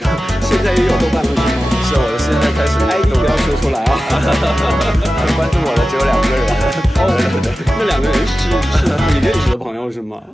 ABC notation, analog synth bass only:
X:1
M:4/4
L:1/16
Q:"Swing 16ths" 1/4=126
K:F#m
V:1 name="Analog synth bass" clef=bass
z2 F,,,6 C,, z C,, B,,,4- B,,, | z2 D,,6 z2 D,,,4 D,, z | z2 C,,6 G,,, z G,,, C,,3 C,, z | z2 F,,,6 z2 F,,4 F,,, z |
z2 F,,,6 C,,2 F,, F,,,3 F,,, z |]